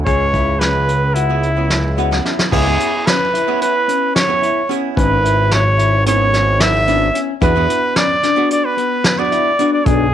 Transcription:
0.05 C#2 G#4 C#5, kick, closed hi-hat
0.33 E4, kick, closed hi-hat
0.59 C#4 B4, snare, closed hi-hat
0.88 closed hi-hat
1.14 E4 F#4, closed hi-hat
1.29 B3 C#4 E4 G#4
1.43 E4, closed hi-hat
1.57 B3 C#4 E4 G#4
1.70 snare, closed hi-hat
1.97 B3 C#4 E4 F#4 B4, closed hi-hat
2.11 B3 C#4 E4 G#4, snare
2.25 E4, snare
2.39 snare
2.52 C#2 B3 C#4 E4 G#4, kick, crash
2.66 B3 C#4 E4 G#4
2.80 closed hi-hat
3.06 C#4 B4, snare, closed hi-hat
3.34 E4, closed hi-hat
3.47 B3 C#4 E4 G#4
3.61 B4, closed hi-hat
3.88 C#4, closed hi-hat
4.16 C#5, snare, closed hi-hat
4.28 B3 C#4 E4 G#4
4.42 E4, closed hi-hat
4.69 B3 C#4 E4 G#4, closed hi-hat
4.96 G#1 C#4 B4, kick, closed hi-hat
5.24 E4, closed hi-hat
5.51 C#5, snare, closed hi-hat
5.78 E4, closed hi-hat
6.06 B3 C#4 E4 G#4 C#5, closed hi-hat
6.33 snare, closed hi-hat
6.60 E4 E5, snare, closed hi-hat
6.87 B3 C#4 D4 E4 G#4, closed hi-hat
7.14 C#4, closed hi-hat
7.41 E2 B3 D4 E4 F#4 G#4 B4, kick, closed hi-hat
7.56 B3 D4 F#4 G#4
7.70 closed hi-hat
7.96 C#4 D5, snare, closed hi-hat
8.23 D4, snare, closed hi-hat
8.36 B3 D4 F#4 G#4
8.50 D5, closed hi-hat
8.65 B4
8.77 B3, closed hi-hat
9.04 snare, closed hi-hat
9.18 B3 D4 F#4 G#4 D5
9.32 E4, closed hi-hat
9.59 B3 D4 F#4 G#4, closed hi-hat
9.74 D5
9.86 B1 D4 G#4, kick, closed hi-hat

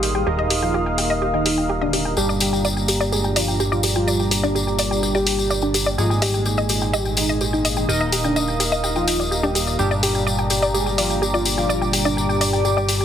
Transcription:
Already playing: G#1 A#2 G#3 D#4 G#4 F5 C6 D#6
0.03 G4, open hi-hat
0.15 G4 G5
0.27 D#1 D#4 G4 A#4 D#5 A#5
0.39 D#5
0.50 G4, open hi-hat
0.63 F4 G5
0.74 G4
0.86 G5
0.98 G4, open hi-hat
1.10 D#5
1.22 G4
1.34 D#4 G5
1.46 G4, open hi-hat
1.58 G5
1.69 G4
1.81 D4 D#5
1.93 G4, open hi-hat
2.05 G5
2.17 G1 A#2 G3 D4 G4 D5 D6, tambourine
2.29 D5, tambourine
2.40 G4, open hi-hat, tambourine
2.53 G5, tambourine
2.65 D5, tambourine
2.77 G5, tambourine
2.88 G4, open hi-hat, tambourine
3.00 D5, tambourine
3.12 G4 G#4, tambourine
3.24 G5, tambourine
3.36 F4 D5, open hi-hat, tambourine
3.48 G5, tambourine
3.60 G4, tambourine
3.72 F4 D5, tambourine
3.83 G4, open hi-hat, tambourine
3.95 F4 G5, tambourine
4.07 D5, tambourine
4.20 G5, tambourine
4.31 G4, open hi-hat, tambourine
4.43 D4 D5, tambourine
4.55 G4, tambourine
4.67 G5, tambourine
4.79 D5, open hi-hat, tambourine
4.91 G5, tambourine
5.03 G4, tambourine
5.15 G4 D5, tambourine
5.27 G4, open hi-hat, tambourine
5.39 G5, tambourine
5.50 D5, tambourine
5.62 D4 G5, tambourine
5.74 G4, open hi-hat, tambourine
5.86 D5, tambourine
5.98 G#1 G#3 D#4 F4 G4 G#4 F5 C6 D#6, tambourine
6.10 G5, tambourine
6.22 G4 D#5, open hi-hat, tambourine
6.34 G5, tambourine
6.45 G4, tambourine
6.57 D#5, tambourine
6.69 G4, open hi-hat, tambourine
6.81 G5, tambourine
6.93 G4 D#5, tambourine
7.05 G5, tambourine
7.17 D#4 G4, open hi-hat, tambourine
7.29 D#5, tambourine
7.41 G4, tambourine
7.53 D#4 G5, tambourine
7.65 D#5, open hi-hat, tambourine
7.77 D#4 G5, tambourine
7.89 D#1 D#4 G4 A#4 D#5 A#5, tambourine
8.00 D#5, tambourine
8.12 G4, open hi-hat, tambourine
8.24 D4 G5, tambourine
8.36 D#5, tambourine
8.48 G5, tambourine
8.60 G4, open hi-hat, tambourine
8.72 D#5, tambourine
8.84 G4, tambourine
8.96 F4 G5, tambourine
9.08 G5, open hi-hat, tambourine
9.20 D5, tambourine
9.31 G4, tambourine
9.43 D4 G4
9.55 G4, open hi-hat, tambourine
9.67 D5, tambourine
9.79 G1 G3 D4 G4 D5 D6, tambourine
9.91 D5, tambourine
10.03 G4, open hi-hat, tambourine
10.15 G5, tambourine
10.27 D5, tambourine
10.38 G5, tambourine
10.50 G4, open hi-hat, tambourine
10.62 D5, tambourine
10.74 G4 G#4, tambourine
10.86 G5, tambourine
10.98 F4 D5, open hi-hat, tambourine
11.10 G5, tambourine
11.22 G4, tambourine
11.34 F4 D5, tambourine
11.45 G4, open hi-hat, tambourine
11.58 F4 G5, tambourine
11.69 D5, tambourine
11.82 G5, tambourine
11.93 G4, open hi-hat, tambourine
12.05 D4 D5, tambourine
12.17 G4, tambourine
12.29 G5, tambourine
12.41 D5, open hi-hat, tambourine
12.53 G5, tambourine
12.65 G4, tambourine
12.77 G4 D5, tambourine
12.89 G4, open hi-hat, tambourine
13.01 G5, tambourine

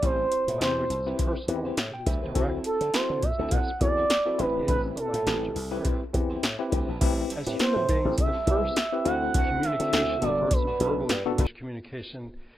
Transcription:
0.02 A1 G3 C4 E4 G4 B4 C5, kick, closed hi-hat
0.32 muted clean electric guitar stroke, closed hi-hat
0.48 A2 G3 C4 E4 B4, closed hi-hat
0.61 E2 G3 C4 E4 G4 B4 C5, snare, closed hi-hat
0.77 muted clean electric guitar stroke
0.90 C2, muted clean electric guitar stroke, closed hi-hat
1.06 G3 C4 E4 G4 B4
1.19 G3 C4 E4 C5, kick, closed hi-hat
1.36 muted clean electric guitar stroke
1.48 E2 C4 E4 G4 B4, muted clean electric guitar stroke, closed hi-hat
1.65 G3 C4 E4 C5
1.77 A2, muted clean electric guitar stroke, snare, closed hi-hat
1.94 G5, muted clean electric guitar stroke
2.06 D2 G3 C4 E4 B4 E5, kick, closed hi-hat
2.23 D#2 G3 C4 E4 B4 C5
2.35 D2 F#3 C4 E4 F#4 A4, kick, closed hi-hat
2.64 A4, muted clean electric guitar stroke, closed hi-hat
2.81 D3 F#3 C4 E4 A4, closed hi-hat
2.93 F#3 C4 E4 F#4 A4 C5, muted slap bass stroke, snare, closed hi-hat
3.10 D3, muted clean electric guitar stroke
3.23 E5, muted clean electric guitar stroke, kick, closed hi-hat
3.38 D2 F#3 C4 E4 F#4 A4
3.51 F#3 C4 E4 A4 F#5, kick, closed hi-hat
3.68 muted clean electric guitar stroke
3.81 E2 C4 E4 F#4 A4 D5, muted clean electric guitar stroke, kick, closed hi-hat
3.97 F#3 C4 E4 A4
4.10 muted clean electric guitar stroke, snare, closed hi-hat
4.25 F#3 C4 E4 F#4 A4 B4
4.38 A1 G3 C4 E4 G4 B4, closed hi-hat
4.55 muted clean electric guitar stroke
4.67 A1 G3 C4 E4 B4, kick, closed hi-hat
4.97 A4, muted clean electric guitar stroke, closed hi-hat
5.13 A2 G3 C4 E4 B4, closed hi-hat
5.26 A1 G3 C4 E4 G4 B4, snare, closed hi-hat
5.43 muted clean electric guitar stroke
5.55 C2, muted clean electric guitar stroke, open hi-hat
5.71 G3 C4 E4 G4 B4
5.84 G3 C4 E4 C5, kick, closed hi-hat
6.01 muted clean electric guitar stroke
6.13 E2 C4 E4 G4 B4, muted clean electric guitar stroke, kick, closed hi-hat
6.30 G3 C4 E4 C5
6.43 A2, muted clean electric guitar stroke, snare, closed hi-hat
6.59 C4 E4 G4 B4, muted clean electric guitar stroke
6.72 D2 G3 C4 E4 B4, kick, closed hi-hat
6.88 A#1 G3 C4 E4 B4
7.01 A1 G3 C4 E4 G4 A4 B4, kick, closed hi-hat, crash
7.18 muted clean electric guitar stroke
7.30 G3 C4 E4 A4, closed hi-hat
7.46 A2 G3 C4 E4 G4 A4 B4, closed hi-hat
7.59 C5, muted slap bass stroke, muted clean electric guitar stroke, snare, closed hi-hat
7.76 A2 G3 C4 E4 A4
7.89 G3 C4 E4 A4, kick, closed hi-hat
8.05 A1 C4 E4 G4 A4, muted clean electric guitar stroke
8.18 E5, muted clean electric guitar stroke, kick, closed hi-hat
8.34 G3 C4 E4 A4
8.47 C2 G3 C4 E4 G4 A4 B4, kick, closed hi-hat
8.64 muted clean electric guitar stroke
8.76 muted clean electric guitar stroke, snare, closed hi-hat
8.92 C4 E4 G4 B4, muted clean electric guitar stroke
9.05 D2 E3 A3 C4 E4 F#4 A4 F#5, closed hi-hat
9.21 E3 A3 C4 A4
9.34 D2 E3 A3 C4 F#4 F#5, kick, closed hi-hat
9.51 muted clean electric guitar stroke
9.63 E3 A3 C4 A4 E5, closed hi-hat
9.80 D3 E3 A3 C4 E4 F#4 A4, closed hi-hat
9.93 D2, muted clean electric guitar stroke, snare, closed hi-hat
10.09 E3 A3 C4 F#4
10.21 G1 F#3 B3 D4 F#4 A4 D5, closed hi-hat
10.38 muted clean electric guitar stroke
10.51 B4, muted clean electric guitar stroke, kick, closed hi-hat
10.67 F#3 B3 D4 F#4
10.80 B1 F#3 B3 D4 F#4 A4, closed hi-hat
10.97 muted clean electric guitar stroke
11.09 G2, muted clean electric guitar stroke, snare, closed hi-hat
11.26 B3 D4 F#4 A4, muted clean electric guitar stroke
11.38 G1 F#3 B3 D4 F#4, kick, closed hi-hat

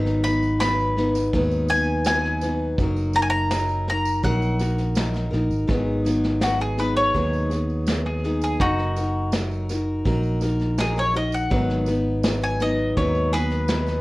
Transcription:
Already playing: G#1 G#2 D#3 F#3 B3 D#4 B4
0.06 snare, tambourine
0.23 B3 D#4 B4 B5, snare, tambourine
0.27 F#3
0.43 tambourine
0.59 F#3 B3 D#4 B5, snare, tambourine
0.63 B4
0.79 tambourine
0.97 F#3 B3 D#4 B4, snare, tambourine
1.15 snare, tambourine
1.33 D#2 G#2 D#3 F#3 B3 D#4 B4, kick, snare
1.51 tambourine
1.68 D#4 B4 G#5, snare, tambourine
1.72 F#3 B3
2.04 F#3 B3 D#4 G#5, snare, tambourine
2.09 B4
2.25 snare
2.41 B3 D#4 B4, snare, tambourine
2.45 F#3
2.78 F#1 F#3 D#4 F#4 A#4, kick, snare, tambourine
2.97 tambourine
3.13 F#4 A#4 A#5, snare, tambourine
3.18 D#4 G#5
3.30 A#5, tambourine
3.51 F#3 D#4 F#4 A#4, snare, tambourine
3.69 tambourine
3.87 D#4 F#4 A#4 A#5, snare
4.05 tambourine
4.23 A#1 F#3 D#4 F#4 A#4 F#5, kick, snare, tambourine
4.42 tambourine
4.59 D#4 F#4 A#4, snare, tambourine
4.79 snare, tambourine
4.96 F#3 D#4 F#4 A#4, snare, tambourine
5.14 snare, tambourine
5.31 A#1 D#4 F#4 A#4, snare
5.50 G#1, tambourine
5.68 G#1 G#2 D#3 F#3 B3 D#4 G#4, kick, snare
6.05 F#3 B3 D#4 G#4, snare, tambourine
6.23 snare
6.40 F#3 B3 D#4 F#4 G#4, snare, tambourine
6.60 G#4, tambourine
6.77 F#3 B3 D#4 G#4 B4, snare, tambourine
6.96 C#5, snare
7.14 D#2 G#2 D#3 F#3 B3 D#4 G#4, kick, snare
7.33 tambourine
7.50 F#3 B3 D#4 G#4, snare, tambourine
7.69 tambourine
7.87 F#3 B3 D#4 G#4, snare, tambourine
8.05 G#4, snare
8.24 B3 D#4 G#4, snare, tambourine
8.28 F#3
8.42 G#4, tambourine
8.60 F#1 F#3 D#4 F#4 A#4, kick, snare
8.79 snare
8.96 D#4 F#4 A#4, snare, tambourine
9.32 F#3 D#4 F#4, snare, tambourine
9.36 A#4
9.51 tambourine
9.69 D#4 F#4 A#4, snare, tambourine
10.05 A#1 F#3 D#4 F#4 A#4, kick, snare
10.23 tambourine
10.41 D#4 F#4 A#4, snare, tambourine
10.60 snare, tambourine
10.78 F#3 D#4 F#4 G#4 A#4, snare, tambourine
10.96 C#5, snare, tambourine
11.14 D#4 F#4 A#4 D#5, snare, tambourine
11.32 F#5, tambourine
11.50 G#1 G#2 D#3 F#3 B3 D#4 B4, kick, snare
11.70 snare
11.86 B3 D#4 B4, snare, tambourine
11.91 F#3
12.23 F#3 B3 D#4 B4, snare, tambourine
12.42 G#5, tambourine
12.60 F#3 B3 D#4 B4 D#5, snare, tambourine
12.97 D#2 G#2 D#3 F#3 B3 D#4 B4 C#5, kick, snare
13.15 tambourine
13.32 F#3 B3 D#4 G#4 B4, snare, tambourine
13.50 snare, tambourine
13.68 F#3 B3 D#4, snare, tambourine
13.72 B4
13.86 snare, tambourine

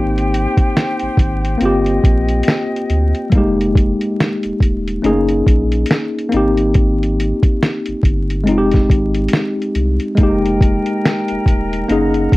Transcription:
Already playing: G#1 A#3 C4 D#4 G4 C5 G5
0.18 closed hi-hat
0.34 closed hi-hat
0.57 kick, closed hi-hat
0.77 snare, closed hi-hat
1.00 G#1, closed hi-hat
1.17 G#1, kick, closed hi-hat
1.45 closed hi-hat
1.58 G1 A#3 C4, closed hi-hat
1.62 F4 G4 D#5
1.86 closed hi-hat
2.04 A#1, kick, closed hi-hat
2.29 closed hi-hat
2.43 closed hi-hat
2.48 snare
2.76 closed hi-hat
2.90 D2, closed hi-hat
3.15 closed hi-hat
3.30 F1 G3 A#3, kick, closed hi-hat
3.35 G#3 D#4 G4
3.61 closed hi-hat
3.75 kick, closed hi-hat
4.01 closed hi-hat
4.20 snare, closed hi-hat
4.43 D#1, closed hi-hat
4.60 D#1, kick, closed hi-hat
4.88 closed hi-hat
5.02 F#1 A3 C#4 D#4 G#4, closed hi-hat
5.09 A#3
5.29 closed hi-hat
5.46 A#1, kick, closed hi-hat
5.72 closed hi-hat
5.86 closed hi-hat
5.91 snare
6.19 closed hi-hat
6.29 A#3 C4, closed hi-hat
6.34 G#1 D#4 G4
6.57 closed hi-hat
6.74 kick, closed hi-hat
7.03 closed hi-hat
7.20 closed hi-hat
7.43 kick, closed hi-hat
7.63 snare, closed hi-hat
7.86 G1, closed hi-hat
8.03 G1, kick, closed hi-hat
8.30 closed hi-hat
8.44 F1 G#3 C4, closed hi-hat
8.49 D#4 F4
8.58 G4
8.71 kick, snare, closed hi-hat
8.90 G#1, kick, closed hi-hat
9.14 closed hi-hat
9.28 closed hi-hat
9.33 snare
9.62 closed hi-hat
9.75 C2, closed hi-hat
10.00 closed hi-hat
10.15 F1 G#3 A#3 A#4 D#5 G5 A#5, kick, closed hi-hat
10.21 D#4 G4
10.46 closed hi-hat
10.61 kick, closed hi-hat
10.86 closed hi-hat
11.05 snare, closed hi-hat
11.28 D#1, closed hi-hat
11.46 D#1, kick, closed hi-hat
11.73 closed hi-hat
11.88 F#1 A#3 C#4 D#4 G#4 F#5, closed hi-hat
12.14 closed hi-hat
12.32 A#1, kick, closed hi-hat

